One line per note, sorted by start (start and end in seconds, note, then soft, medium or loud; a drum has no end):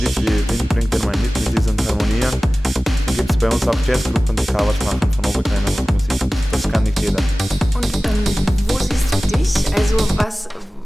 0.06 0.13 C2 medium
0.06 open hi-hat loud
0.17 0.24 C2 medium
0.17 closed hi-hat medium
0.27 kick loud
0.27 snare loud
0.27 closed hi-hat medium
0.38 closed hi-hat medium
0.49 0.56 G1 loud
0.49 open hi-hat loud
0.60 0.67 C2 medium
0.60 closed hi-hat medium
0.70 kick loud
0.70 closed hi-hat medium
0.81 closed hi-hat medium
0.92 0.99 C2 loud
0.92 open hi-hat loud
1.03 1.10 C2 medium
1.03 closed hi-hat medium
1.14 kick loud
1.14 snare loud
1.14 closed hi-hat medium
1.24 closed hi-hat medium
1.35 1.42 C2 medium
1.35 open hi-hat loud
1.46 1.53 C2 medium
1.46 closed hi-hat medium
1.57 kick loud
1.57 closed hi-hat medium
1.68 closed hi-hat medium
1.78 1.86 C2 medium
1.78 open hi-hat loud
1.89 1.96 C2 medium
1.89 closed hi-hat medium
2.00 kick loud
2.00 snare loud
2.00 closed hi-hat medium
2.11 snare soft
2.11 closed hi-hat medium
2.22 2.29 G1 loud
2.22 open hi-hat loud
2.32 2.40 C2 medium
2.32 closed hi-hat medium
2.43 kick loud
2.43 closed hi-hat medium
2.54 closed hi-hat medium
2.65 2.72 C2 loud
2.65 open hi-hat loud
2.76 2.83 C2 medium
2.76 closed hi-hat medium
2.86 kick loud
2.86 snare loud
2.86 closed hi-hat medium
2.97 closed hi-hat medium
3.08 3.15 C2 medium
3.08 open hi-hat loud
3.19 3.26 C2 medium
3.19 closed hi-hat medium
3.29 kick loud
3.29 closed hi-hat medium
3.40 closed hi-hat medium
3.51 3.58 C2 medium
3.51 open hi-hat loud
3.62 3.69 C2 medium
3.62 closed hi-hat medium
3.73 kick loud
3.73 snare loud
3.73 closed hi-hat medium
3.83 closed hi-hat medium
3.94 4.01 G1 medium
3.94 open hi-hat loud
4.05 4.12 C2 medium
4.05 closed hi-hat medium
4.16 kick loud
4.16 closed hi-hat medium
4.27 closed hi-hat medium
4.37 4.45 C2 loud
4.37 open hi-hat loud
4.48 4.55 C2 medium
4.48 closed hi-hat medium
4.59 kick loud
4.59 snare loud
4.59 closed hi-hat medium
4.70 closed hi-hat medium
4.81 4.88 C2 medium
4.81 open hi-hat loud
4.91 4.99 C2 medium
4.91 closed hi-hat medium
5.02 kick loud
5.02 closed hi-hat medium
5.13 closed hi-hat medium
5.24 5.31 C2 medium
5.24 open hi-hat loud
5.35 5.42 C2 medium
5.35 closed hi-hat medium
5.45 kick loud
5.45 snare loud
5.45 closed hi-hat medium
5.56 snare soft
5.56 closed hi-hat medium
5.67 5.74 G1 medium
5.67 open hi-hat loud
5.78 5.85 C2 medium
5.78 closed hi-hat medium
5.88 kick loud
5.88 closed hi-hat medium
5.99 closed hi-hat medium
6.10 6.17 C2 loud
6.10 open hi-hat loud
6.21 6.28 C2 medium
6.21 closed hi-hat medium
6.32 kick loud
6.32 snare loud
6.32 closed hi-hat medium
6.43 closed hi-hat medium
6.53 6.60 C2 medium
6.53 open hi-hat loud
6.64 6.71 G1 medium
6.64 closed hi-hat medium
6.75 kick loud
6.75 closed hi-hat medium
6.75 tambourine soft
6.86 closed hi-hat medium
6.96 7.04 G1 medium
6.96 open hi-hat loud
6.96 tambourine medium
7.07 7.14 G1 medium
7.07 closed hi-hat medium
7.07 tambourine soft
7.18 kick loud
7.18 snare loud
7.18 closed hi-hat medium
7.18 tambourine soft
7.29 closed hi-hat medium
7.40 7.47 G2 loud
7.40 open hi-hat loud
7.40 tambourine medium
7.50 7.58 G1 medium
7.50 closed hi-hat medium
7.50 tambourine soft
7.61 kick loud
7.61 closed hi-hat medium
7.61 tambourine soft
7.72 closed hi-hat medium
7.83 7.90 G1 loud
7.83 open hi-hat loud
7.83 tambourine medium
7.93 8.01 G1 medium
7.93 closed hi-hat medium
7.93 tambourine soft
8.04 kick loud
8.04 snare loud
8.04 closed hi-hat medium
8.15 closed hi-hat medium
8.26 8.33 G1 medium
8.26 open hi-hat loud
8.26 tambourine medium
8.37 8.44 G1 medium
8.37 closed hi-hat medium
8.37 tambourine soft
8.47 kick loud
8.47 closed hi-hat medium
8.47 tambourine soft
8.58 closed hi-hat medium
8.69 8.76 G1 medium
8.69 open hi-hat loud
8.69 tambourine medium
8.80 8.87 G1 medium
8.80 closed hi-hat medium
8.80 tambourine soft
8.91 kick loud
8.91 snare loud
8.91 closed hi-hat medium
9.01 snare soft
9.01 closed hi-hat medium
9.12 9.19 G2 medium
9.12 open hi-hat loud
9.12 tambourine medium
9.23 9.30 G1 medium
9.23 closed hi-hat medium
9.23 tambourine soft
9.34 kick loud
9.34 closed hi-hat medium
9.34 tambourine soft
9.45 closed hi-hat medium
9.55 9.63 G1 loud
9.55 open hi-hat loud
9.55 tambourine medium
9.66 9.73 G1 medium
9.66 closed hi-hat medium
9.66 tambourine soft
9.77 kick loud
9.77 snare loud
9.77 closed hi-hat medium
9.77 tambourine soft
9.88 closed hi-hat medium
9.99 10.06 G1 medium
9.99 open hi-hat loud
9.99 tambourine medium
10.09 10.17 G1 medium
10.09 closed hi-hat medium
10.09 tambourine soft
10.20 kick loud
10.20 closed hi-hat medium
10.20 tambourine soft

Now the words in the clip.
Lied wie Wind bringt dir mein Lied mit diesen Harmonien, dann gibt es bei uns auch Jazzgruppen, die Covers machen von Oberkreiner Musik und das kann nicht jeder. Und ähm, wo siehst du dich? Also was